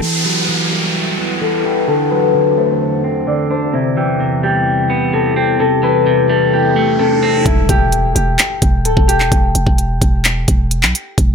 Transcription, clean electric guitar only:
0.02 0.47 E3 medium
0.25 1.41 F#3 medium
0.48 1.40 E3 medium
0.71 1.88 G3 medium
1.18 1.88 B3 medium
1.41 1.88 E3 medium
1.65 1.88 E4 medium
1.88 2.33 D3 medium
2.11 3.27 F#3 medium
2.34 3.26 D3 medium
2.57 3.74 A3 medium
3.04 3.50 C4 medium
3.27 3.74 D3 medium
3.50 3.74 D4 medium
3.74 4.19 C3 medium
3.97 5.13 E3 medium
4.20 5.12 C3 medium
4.43 5.60 G3 medium
4.90 5.36 B3 medium
5.13 5.59 C3 medium
5.36 5.60 C4 medium
5.60 6.05 C3 medium
5.83 6.99 E3 medium
6.06 6.98 C3 medium
6.29 6.76 G3 medium
6.76 7.46 A3 medium
6.99 7.46 C3 medium
7.23 7.46 C4 medium

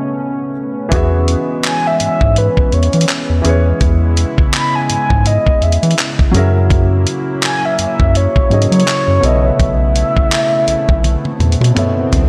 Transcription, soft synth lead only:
0.00 0.56 D#5 loud
1.66 1.88 G#5 loud
1.87 2.01 E5 loud
2.02 2.39 E5 loud
2.38 2.75 B4 medium
2.74 3.09 C#5 medium
4.55 4.77 B5 loud
4.75 4.90 G#5 loud
4.91 5.28 G#5 loud
5.27 5.65 D#5 medium
5.63 5.99 E5 medium
7.44 7.67 G#5 loud
7.65 7.80 E5 loud
7.80 8.18 E5 loud
8.17 8.73 C#5 loud
8.74 9.27 C#5 medium
9.25 9.47 D#5 medium
9.46 11.77 E5 loud

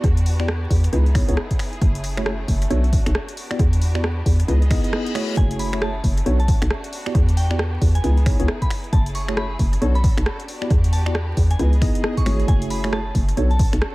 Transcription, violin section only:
0.00 1.80 B3 medium
0.00 0.91 D4 medium
0.00 0.91 F#4 medium
0.00 0.92 G4 medium
0.93 1.81 D#4 medium
0.93 2.69 E4 medium
0.93 2.69 G#4 medium
1.82 3.36 A3 medium
1.82 3.36 C#4 medium
2.70 3.36 D4 medium
2.70 3.36 F#4 medium
3.37 5.35 B3 medium
3.37 4.47 D4 medium
3.37 4.47 F#4 medium
3.37 4.47 G4 medium
4.48 6.24 G#4 medium
4.48 5.36 D#5 medium
5.37 6.91 A3 medium
5.37 6.91 C#4 medium
5.37 6.25 E4 medium
6.26 8.02 D4 medium
6.26 8.02 F#4 medium
6.92 8.91 B3 medium
6.92 8.03 G4 medium
8.04 8.92 D#4 medium
8.04 9.80 E4 medium
8.04 8.91 G#4 medium
8.92 9.81 A3 medium
8.92 10.47 C#4 medium
8.92 9.81 G#4 medium
9.82 11.58 D4 medium
9.82 10.47 F#4 medium
9.82 10.48 A4 medium
10.48 12.46 B3 medium
10.48 11.58 F#4 medium
10.48 11.58 G4 medium
11.59 13.35 G#4 medium
11.59 12.47 D#5 medium
12.48 13.36 A3 medium
12.48 13.36 C#4 medium
13.37 13.95 C#4 medium
13.37 13.95 D4 medium
13.37 13.95 F#4 medium
13.37 13.95 A4 medium

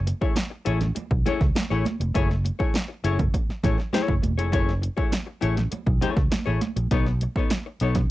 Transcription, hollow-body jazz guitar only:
0.07 muted hollow-body jazz guitar stroke soft
0.21 0.34 A3 medium
0.21 0.35 E4 medium
0.21 0.36 G#4 medium
0.21 0.35 C#5 medium
0.36 muted hollow-body jazz guitar stroke soft
0.50 muted hollow-body jazz guitar stroke soft
0.65 0.85 A3 medium
0.65 0.80 E4 medium
0.65 0.80 G#4 medium
0.65 0.79 C#5 medium
0.80 muted hollow-body jazz guitar stroke soft
0.95 muted hollow-body jazz guitar stroke soft
1.11 muted hollow-body jazz guitar stroke medium
1.26 1.45 A3 medium
1.26 1.41 E4 medium
1.26 1.40 G#4 medium
1.26 1.40 C#5 medium
1.41 muted hollow-body jazz guitar stroke soft
1.55 muted hollow-body jazz guitar stroke soft
1.70 1.84 A3 medium
1.70 1.85 E4 medium
1.70 1.85 G#4 medium
1.70 1.86 C#5 medium
1.86 muted hollow-body jazz guitar stroke soft
2.00 muted hollow-body jazz guitar stroke soft
2.14 2.34 A3 medium
2.14 2.30 E4 medium
2.14 2.29 G#4 medium
2.14 2.29 C#5 medium
2.30 muted hollow-body jazz guitar stroke soft
2.44 muted hollow-body jazz guitar stroke soft
2.59 2.73 A3 soft
2.59 2.74 E4 medium
2.59 2.74 G#4 medium
2.59 2.74 C#5 medium
2.74 muted hollow-body jazz guitar stroke soft
2.88 muted hollow-body jazz guitar stroke soft
3.04 3.23 A3 medium
3.04 3.19 E4 medium
3.04 3.19 G#4 medium
3.04 3.18 C#5 medium
3.19 muted hollow-body jazz guitar stroke soft
3.34 muted hollow-body jazz guitar stroke medium
3.63 3.79 A3 medium
3.63 3.78 E4 medium
3.63 3.78 G#4 medium
3.63 3.77 C#5 medium
3.78 muted hollow-body jazz guitar stroke medium
3.93 4.13 A3 medium
3.93 4.13 E4 loud
3.93 4.14 G#4 loud
3.93 4.14 C#5 loud
4.22 muted hollow-body jazz guitar stroke soft
4.38 4.51 A3 medium
4.38 4.51 E4 medium
4.38 4.52 G#4 medium
4.38 4.52 C#5 medium
4.52 4.72 A3 medium
4.52 4.72 E4 medium
4.52 4.73 G#4 loud
4.52 4.73 C#5 loud
4.82 muted hollow-body jazz guitar stroke soft
4.97 5.11 A3 soft
4.97 5.11 E4 medium
4.97 5.12 G#4 medium
4.97 5.12 C#5 medium
5.12 muted hollow-body jazz guitar stroke soft
5.27 muted hollow-body jazz guitar stroke soft
5.41 5.61 A3 medium
5.41 5.57 E4 medium
5.41 5.56 G#4 medium
5.41 5.55 C#5 medium
5.56 muted hollow-body jazz guitar stroke soft
5.71 muted hollow-body jazz guitar stroke soft
5.86 muted hollow-body jazz guitar stroke medium
6.01 6.21 A3 medium
6.01 6.16 E4 medium
6.01 6.16 G#4 medium
6.01 6.15 C#5 loud
6.16 muted hollow-body jazz guitar stroke soft
6.31 muted hollow-body jazz guitar stroke soft
6.46 6.60 A3 medium
6.46 6.61 E4 medium
6.46 6.61 G#4 medium
6.46 6.61 C#5 medium
6.61 muted hollow-body jazz guitar stroke soft
6.76 muted hollow-body jazz guitar stroke soft
6.91 7.11 B3 medium
6.91 7.06 D#4 medium
6.91 7.05 A4 medium
6.91 7.05 C#5 loud
7.06 muted hollow-body jazz guitar stroke soft
7.22 muted hollow-body jazz guitar stroke soft
7.37 7.50 B3 medium
7.37 7.51 D#4 medium
7.37 7.51 A4 medium
7.37 7.51 C#5 medium
7.52 muted hollow-body jazz guitar stroke soft
7.66 muted hollow-body jazz guitar stroke medium
7.81 8.00 B3 medium
7.81 7.96 D#4 medium
7.81 7.96 A4 medium
7.81 7.95 C#5 medium
7.97 muted hollow-body jazz guitar stroke medium

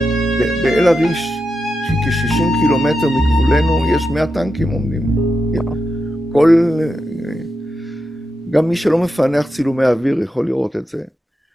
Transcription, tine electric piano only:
0.00 2.23 A#2 medium
0.00 2.24 A#3 medium
0.00 2.26 C#4 medium
0.00 2.28 G#4 medium
2.25 4.94 A#2 medium
2.29 5.01 A#3 medium
2.29 5.03 C#4 soft
2.36 5.05 D#4 medium
4.95 9.46 A#2 medium
5.02 9.50 A#3 medium
5.09 9.53 C#4 medium
5.17 9.57 G#4 medium

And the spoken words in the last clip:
באל עריש, שהיא כ-60 קילומטר מגבולנו, יש 100 טנקים עומדים. כל... אה, גם מי שלא מפענח צילומי אוויר יכול לראות את זה.